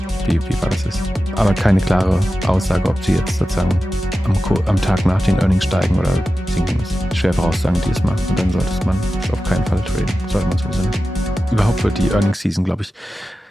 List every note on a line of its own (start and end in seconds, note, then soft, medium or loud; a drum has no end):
0.00 12.32 F#3 medium
0.00 6.28 F#4 medium
0.00 12.32 F#4 medium
0.00 12.32 C#5 medium
0.00 12.32 F#5 medium
0.09 0.16 F#1 medium
0.09 0.16 F#3 medium
0.09 open hi-hat loud
0.20 0.26 F#1 medium
0.20 0.27 F#3 medium
0.20 closed hi-hat medium
0.30 0.40 G3 loud
0.30 kick loud
0.30 closed hi-hat loud
0.41 0.48 F#3 medium
0.41 closed hi-hat medium
0.52 0.58 F#1 medium
0.52 0.59 F#3 medium
0.52 open hi-hat loud
0.62 0.69 F#1 medium
0.62 0.72 G3 loud
0.62 closed hi-hat medium
0.73 0.80 F#3 medium
0.73 kick loud
0.73 clap loud
0.73 closed hi-hat loud
0.83 0.91 F#3 medium
0.83 closed hi-hat medium
0.94 1.01 F#1 medium
0.94 1.04 G3 loud
0.94 open hi-hat loud
1.05 1.12 F#1 medium
1.05 1.12 F#3 medium
1.05 closed hi-hat medium
1.15 1.23 F#3 medium
1.15 kick loud
1.15 closed hi-hat medium
1.26 1.36 G3 loud
1.26 closed hi-hat medium
1.37 1.43 F#1 loud
1.37 1.44 F#3 medium
1.37 open hi-hat loud
1.47 1.54 F#1 medium
1.47 1.55 F#3 medium
1.47 closed hi-hat medium
1.58 1.68 G3 loud
1.58 kick loud
1.58 clap loud
1.58 closed hi-hat medium
1.69 1.76 F#3 medium
1.69 closed hi-hat medium
1.79 1.86 F#1 loud
1.79 1.87 F#3 medium
1.79 open hi-hat loud
1.90 1.97 F#1 medium
1.90 2.00 G3 loud
1.90 closed hi-hat medium
2.00 2.08 F#3 medium
2.00 kick loud
2.00 closed hi-hat loud
2.11 2.19 F#3 medium
2.11 open hi-hat medium
2.22 2.29 F#1 medium
2.22 2.32 G3 loud
2.22 open hi-hat loud
2.32 2.39 F#1 medium
2.32 2.40 F#3 medium
2.32 closed hi-hat medium
2.43 2.50 F#3 medium
2.43 kick loud
2.43 clap loud
2.43 closed hi-hat medium
2.54 2.64 G3 loud
2.54 closed hi-hat medium
2.64 2.71 F#1 medium
2.64 2.72 F#3 medium
2.64 open hi-hat loud
2.75 2.82 F#1 medium
2.75 2.82 F#3 medium
2.75 closed hi-hat medium
2.86 2.96 G3 loud
2.86 kick loud
2.86 closed hi-hat medium
2.96 3.04 F#3 medium
2.96 closed hi-hat medium
3.07 3.14 F#1 medium
3.07 3.14 F#3 medium
3.07 open hi-hat loud
3.18 3.24 F#1 medium
3.18 3.28 G3 loud
3.18 closed hi-hat medium
3.28 3.36 F#3 medium
3.28 kick loud
3.28 clap loud
3.28 closed hi-hat medium
3.39 3.46 F#3 medium
3.39 closed hi-hat medium
3.49 3.56 F#1 medium
3.49 3.60 G3 loud
3.49 open hi-hat loud
3.60 3.67 F#1 medium
3.60 3.67 F#3 medium
3.60 closed hi-hat medium
3.71 3.78 F#3 medium
3.71 kick loud
3.71 closed hi-hat medium
3.81 3.91 G3 loud
3.81 closed hi-hat medium
3.92 3.99 F#1 medium
3.92 3.99 F#3 medium
3.92 open hi-hat loud
4.03 4.09 F#1 medium
4.03 4.10 F#3 medium
4.03 closed hi-hat medium
4.13 4.23 G3 loud
4.13 kick loud
4.13 clap loud
4.13 closed hi-hat medium
4.24 4.31 F#3 medium
4.24 closed hi-hat soft
4.35 4.41 F#1 medium
4.35 4.42 F#3 medium
4.35 open hi-hat loud
4.45 4.52 F#1 medium
4.45 4.55 G3 loud
4.45 closed hi-hat medium
4.56 4.63 F#3 medium
4.56 kick loud
4.56 closed hi-hat medium
4.66 4.74 F#3 medium
4.66 closed hi-hat medium
4.77 4.84 F#1 loud
4.77 4.87 G3 loud
4.77 open hi-hat loud
4.88 4.95 F#1 medium
4.88 4.95 F#3 medium
4.88 closed hi-hat medium
4.98 5.06 F#3 medium
4.98 kick loud
4.98 clap loud
4.98 closed hi-hat medium
5.09 5.19 G3 loud
5.09 closed hi-hat soft
5.20 5.26 F#1 medium
5.20 5.27 F#3 medium
5.20 open hi-hat loud
5.30 5.37 F#1 medium
5.30 5.38 F#3 medium
5.30 closed hi-hat soft
5.41 5.51 G3 loud
5.41 kick loud
5.41 closed hi-hat medium
5.52 5.59 F#3 medium
5.52 open hi-hat medium
5.62 5.69 C#2 loud
5.62 5.70 F#3 medium
5.62 open hi-hat loud
5.73 5.80 F#2 medium
5.73 5.77 C#4 medium
5.73 closed hi-hat soft
5.83 5.88 F#3 medium
5.83 kick loud
5.83 clap loud
5.83 closed hi-hat medium
5.94 6.04 G3 medium
5.94 closed hi-hat medium
6.05 6.12 F#1 medium
6.05 6.15 A#3 medium
6.05 open hi-hat loud
6.15 6.22 C#2 medium
6.15 6.20 G4 loud
6.15 closed hi-hat medium
6.26 6.33 F#3 medium
6.26 12.32 B3 medium
6.26 kick loud
6.26 closed hi-hat medium
6.37 6.44 F#3 medium
6.37 closed hi-hat medium
6.47 6.54 F#1 loud
6.47 6.55 F#3 loud
6.47 open hi-hat loud
6.58 6.65 F#1 medium
6.58 6.65 F#3 medium
6.58 closed hi-hat medium
6.69 kick loud
6.69 clap loud
6.69 closed hi-hat medium
6.79 6.87 F#3 loud
6.79 closed hi-hat medium
6.90 6.97 F#1 medium
6.90 6.97 F#3 medium
6.90 open hi-hat loud
7.00 7.07 F#1 medium
7.00 7.08 F#3 medium
7.00 closed hi-hat soft
7.11 7.19 F#3 loud
7.11 kick loud
7.11 closed hi-hat medium
7.22 7.29 F#3 medium
7.22 closed hi-hat medium
7.32 7.39 F#1 medium
7.32 7.40 F#3 medium
7.32 open hi-hat loud
7.43 7.50 F#1 medium
7.43 7.50 F#3 loud
7.43 closed hi-hat soft
7.54 7.61 F#3 medium
7.54 kick loud
7.54 clap loud
7.54 closed hi-hat medium
7.64 7.72 F#3 medium
7.64 closed hi-hat medium
7.75 7.82 F#1 medium
7.75 7.82 F#3 loud
7.75 open hi-hat loud
7.86 7.92 F#1 medium
7.86 7.93 F#3 medium
7.86 closed hi-hat medium
7.96 8.04 F#3 medium
7.96 kick loud
7.96 closed hi-hat medium
8.07 8.14 F#3 loud
8.07 closed hi-hat medium
8.18 8.24 F#1 medium
8.18 8.25 F#3 medium
8.18 open hi-hat loud
8.28 8.35 F#1 medium
8.28 8.36 F#3 medium
8.28 closed hi-hat medium
8.39 8.46 F#3 loud
8.39 kick loud
8.39 clap loud
8.39 closed hi-hat medium
8.49 8.57 F#3 medium
8.49 closed hi-hat medium
8.60 8.67 F#1 loud
8.60 8.67 F#3 medium
8.60 open hi-hat loud
8.71 8.77 F#1 medium
8.71 8.78 F#3 loud
8.71 closed hi-hat medium
8.81 8.89 F#3 medium
8.81 kick loud
8.81 closed hi-hat medium
8.92 8.99 F#3 medium
8.92 open hi-hat medium
9.03 9.09 F#1 medium
9.03 9.10 F#3 loud
9.03 open hi-hat loud
9.13 9.20 F#1 medium
9.13 9.21 F#3 medium
9.13 closed hi-hat medium
9.24 kick loud
9.24 clap loud
9.24 closed hi-hat medium
9.35 9.42 F#3 loud
9.35 closed hi-hat medium
9.45 9.52 F#1 medium
9.45 9.53 F#3 medium
9.45 open hi-hat loud
9.56 9.63 F#1 medium
9.56 9.63 F#3 medium
9.56 closed hi-hat medium
9.66 9.74 F#3 loud
9.66 kick loud
9.66 closed hi-hat loud
9.66 riser medium
9.77 9.85 F#3 medium
9.77 closed hi-hat medium
9.88 9.95 F#1 medium
9.88 9.95 F#3 medium
9.88 open hi-hat loud
9.98 10.05 F#1 medium
9.98 10.06 F#3 loud
9.98 closed hi-hat medium
10.09 10.16 F#3 medium
10.09 kick loud
10.09 clap loud
10.09 closed hi-hat medium
10.20 10.27 F#3 medium
10.20 closed hi-hat medium
10.30 10.37 F#1 medium
10.30 10.38 F#3 loud
10.30 open hi-hat loud
10.41 10.48 F#1 medium
10.41 10.48 F#3 medium
10.41 closed hi-hat medium
10.52 10.59 F#3 medium
10.52 kick loud
10.52 closed hi-hat loud
10.62 10.70 F#3 loud
10.62 closed hi-hat medium
10.73 10.80 F#1 medium
10.73 10.80 F#3 medium
10.73 open hi-hat loud
10.83 10.90 F#1 medium
10.83 10.91 F#3 medium
10.83 closed hi-hat medium
10.94 11.02 F#3 loud
10.94 kick loud
10.94 clap loud
10.94 closed hi-hat medium
11.05 11.12 F#3 medium
11.05 closed hi-hat medium
11.15 11.22 F#1 medium
11.15 11.23 F#3 medium
11.15 open hi-hat loud
11.26 11.33 F#1 medium
11.26 11.33 F#3 loud
11.26 closed hi-hat medium
11.37 11.44 F#3 medium
11.37 kick loud
11.37 closed hi-hat loud
11.47 11.55 F#3 medium
11.47 closed hi-hat medium
11.58 11.65 F#1 loud
11.58 11.65 F#3 loud
11.58 open hi-hat loud
11.69 11.75 F#1 medium
11.69 11.76 F#3 medium
11.69 open hi-hat medium
11.79 11.87 F#3 medium
11.79 kick loud
11.79 clap loud
11.79 closed hi-hat medium
11.90 11.97 F#3 loud
11.90 closed hi-hat medium
12.00 12.07 F#1 medium
12.00 12.08 F#3 medium
12.00 open hi-hat loud
12.11 12.18 F#1 medium
12.11 12.19 F#3 medium
12.11 closed hi-hat medium
12.22 12.29 F#3 loud
12.22 closed hi-hat loud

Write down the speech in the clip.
wie, wie war das ist. Aber keine klare Aussage, ob sie jetzt sozusagen am, am Tag nach den Earnings steigen oder sinken, ist schwer voraussagen dieses Mal. Und dann sollte man es auf keinen Fall traden. Sollte man sowieso nicht. Überhaupt wird die Earnings Season, glaube ich,